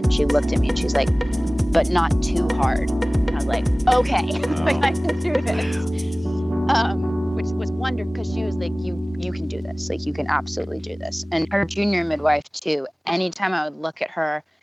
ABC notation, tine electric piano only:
X:1
M:4/4
L:1/16
Q:1/4=116
K:Bphr
V:1 name="Tine electric piano"
[A,B,DF]2 z [A,B,^CDE]6 z [A,B,D^DE]4- [A,B,=D^DE] z | [A,B,DF]2 [A,B,DF]3 z [A,B,DE]6 z4 | [E,,G,B,DF]2 z [E,,G,B,DEF]6 z [E,,G,B,DA]4- [E,,G,B,DA] z | [E,,G,B,DF]2 [E,,G,B,DF]3 z [E,,G,B,DF]6 z4 |
[E,,G,B,DF]16- | [E,,G,B,DF]16 |]